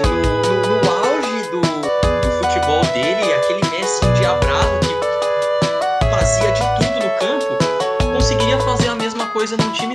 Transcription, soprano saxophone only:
\new Staff \with { instrumentName = "Soprano saxophone" } { \time 5/4 \key a \major \tempo 4 = 151 b'1 r8 d''8~ | d''4 fis''4 e''4 d''4 r8 b'8 | d''4 cis''4 b'8 d''2 fis''8 | e''4. fis''8 e''4 cis''4 b'8 cis''8~ |
cis''2~ cis''8 r2 r8 | }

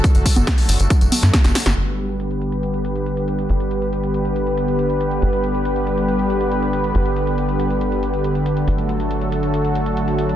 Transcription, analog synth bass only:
\new Staff \with { instrumentName = "Analog synth bass" } { \clef bass \time 4/4 \key g \major \tempo 4 = 139 r16 g,,16 r16 g,,16 r8 g,,16 g,,16 r16 g,,16 r16 g,16 r16 g,,16 r16 g,,16 | g,,1 | g,,1 | g,,1 |
g,,1 | g,,1 | }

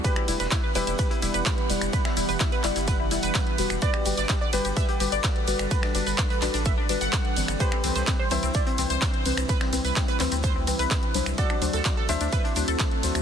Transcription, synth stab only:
\new Staff \with { instrumentName = "Synth stab" } { \time 4/4 \key e \minor \tempo 4 = 127 <g e' d''>8 <g e' d''>8 r8 <g e' d''>8 r8 <g e' d''>4 <g e' d''>8~ | <g e' d''>8 <g e' d''>8 r8 <g e' d''>8 r8 <g e' d''>4 <g fis' b'>8~ | <g fis' b'>8 <g fis' b'>8 r8 <g fis' b'>8 r8 <g fis' b'>4 <g fis' b'>8~ | <g fis' b'>8 <g fis' b'>8 r8 <g fis' b'>8 r8 <g fis' b'>8 r8 <e c' d''>8~ |
<e c' d''>8 <e c' b'>8 r8 <e c' b'>8 r8 <e c' b'>4 <e c' b'>8~ | <e c' b'>8 <e c' b'>8 r8 <e c' b'>8 r8 <e c' b'>4 <fis d' c''>8~ | <fis d' c''>8 <fis d' c''>8 r8 <fis d' c''>8 r8 <fis d' c''>4 <fis d' c''>8 | }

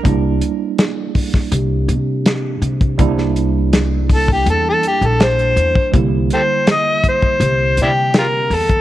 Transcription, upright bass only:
\new Staff \with { instrumentName = "Upright bass" } { \clef bass \time 4/4 \key c \mixolydian \tempo 4 = 82 c,8 r4. c,8 c4 c8 | c,2 e,8 r16 bes,,8. e,16 r16 | c,8 r4. c,8 c4 e,8 | }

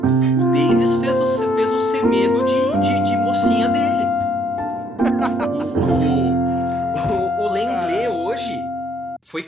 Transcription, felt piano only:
\new Staff \with { instrumentName = "Felt piano" } { \time 4/4 \key f \major \tempo 4 = 78 << { r1 | r2 r8 a''8 g''16 f''16 d''8 | r1 | } \\ { c4 <bes c' f'>4 r4 <bes c' f'>4 | g,4 <bes c' f'>4 r4 <bes c' f'>4 | <f, c f c' a' f''>1 | } >> }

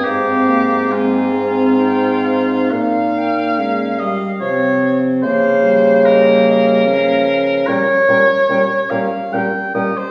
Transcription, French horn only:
\new Staff \with { instrumentName = "French horn" } { \clef bass \time 3/4 \key bes \dorian \tempo 4 = 72 c'8 bes8 aes8 c'8 c'4 | bes4 aes8 g8 f8 r8 | f8 g4. f4 | g8 g8 g8 g8 g8 g8 | }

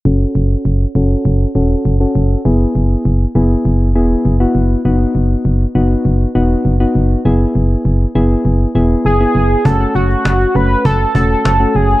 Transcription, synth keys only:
\new Staff \with { instrumentName = "Synth keys" } { \time 4/4 \key fis \dorian \tempo 4 = 100 <cis' fis' a'>4~ <cis' fis' a'>16 r16 <cis' fis' a'>4 <cis' fis' a'>8. <cis' fis' a'>8. | <b e' gis'>4~ <b e' gis'>16 r16 <b e' gis'>4 <b e' gis'>8. <b e' fis'>8. | <b dis' fis'>4~ <b dis' fis'>16 r16 <b dis' fis'>4 <b dis' fis'>8. <b dis' fis'>8. | <b e' gis'>4~ <b e' gis'>16 r16 <b e' gis'>4 <b e' gis'>8. <b e' gis'>8. |
<a cis' fis'>16 <a cis' fis'>4 r16 <a cis' fis'>4 <a cis' fis'>8. <a cis' fis'>8. | }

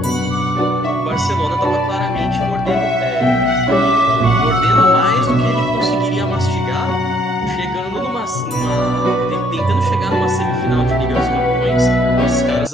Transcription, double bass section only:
\new Staff \with { instrumentName = "Double bass section" } { \clef bass \time 4/4 \key b \minor \tempo 4 = 114 b,,4 r4 fis,,4 r4 | b,,4 r4 b,,4 r4 | ais,,4 r4 b,,4 r4 | fis,,4 r4 cis,4 r4 |
b,,4 r4 fis,,4 r4 | b,,4 r4 b,,4 r4 | }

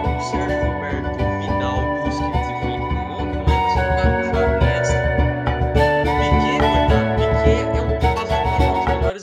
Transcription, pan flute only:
\new Staff \with { instrumentName = "Pan flute" } { \time 2/4 \key b \minor \tempo 4 = 106 fis''8. d''8. r8 | d''8 d''4~ d''16 g''16 | fis''4. r8 | fis''8 cis''4 ais'8 |
d''4. r8 | d''8 fis''4 e''8 | cis''8 a'4 r8 | fis''16 a''16 e''16 fis''16 fis''16 fis''16 cis''16 ais'16 | }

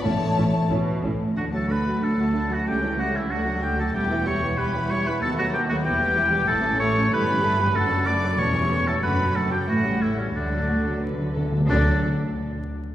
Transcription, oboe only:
\new Staff \with { instrumentName = "Oboe" } { \time 2/4 \key d \major \tempo 4 = 93 r2 | fis'16 a'16 b'8 a'8. fis'16 | g'8 fis'16 e'16 fis'8 g'16 a'16 | g'8 cis''8 b'8 cis''16 b'16 |
a'16 fis'16 g'16 fis'16 g'4 | a'8 cis''8 b'4 | a'8 d''8 cis''8. a'16 | b'8 a'16 g'16 fis'8 e'16 cis'16 |
d'4 r4 | d'8 r4. | }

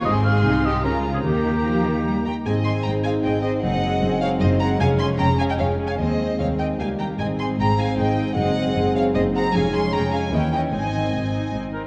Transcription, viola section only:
\new Staff \with { instrumentName = "Viola section" } { \time 3/4 \key aes \major \tempo 4 = 152 c'4 ees'4 f'4 | g'2~ g'8 r8 | <c' aes'>8 <c' aes'>8 <c' aes'>8 <c' aes'>8 <c' aes'>8 <c' aes'>8 | <c' aes'>8 <c' aes'>8 <c' aes'>8 <c' aes'>8 <c' aes'>8 <c' aes'>8 |
<des' aes'>8 <des' aes'>8 <des' aes'>8 <des' aes'>8 <des' aes'>8 <des' aes'>8 | <c' aes'>8 <c' aes'>8 <c' aes'>8 <c' aes'>8 <bes g'>8 <bes g'>8 | <c' aes'>8 <c' aes'>8 <c' aes'>8 <c' aes'>8 <c' aes'>8 <c' aes'>8 | <c' aes'>8 <c' aes'>8 <c' aes'>8 <c' aes'>8 <c' aes'>8 <c' aes'>8 |
<des' aes'>8 <des' aes'>8 <des' aes'>8 <des' aes'>8 <des' fes'>8 <des' fes'>8 | <c' ees'>8 <c' ees'>8 <c' ees'>8 <c' ees'>8 <c' ees'>8 <c' ees'>8 | }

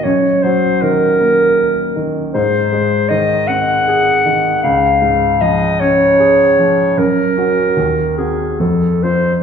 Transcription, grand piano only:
\new Staff \with { instrumentName = "Grand piano" } { \clef bass \time 3/4 \key des \major \tempo 4 = 78 ges,8 ges8 ees8 bes8 bes'8 ees8 | aes,8 aes8 ees8 c'8 aes'8 ees8 | des,8 aes,8 f8 des'8 aes'8 f8 | ges,8 <des' ges'>8 ees,8 <c' ges'>8 f,8 <c' f'>8 | }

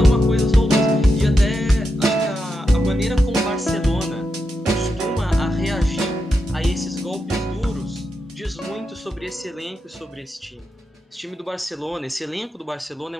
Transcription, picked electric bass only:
\new Staff \with { instrumentName = "Picked electric bass" } { \clef bass \time 4/4 \key a \major \tempo 4 = 91 b,,8. r4 cis,16 r2 | a,,8. r4 b,,16 r4 a,,8 r16 gis,,16 | a,,8. r4 b,,16 r4 a,,8 b,,8~ | b,,8. r4 a,,16 r4 b,,8 r16 gis,,16 |
a,,8. r4 b,,16 r4 r16 a,,16 gis,,8 | }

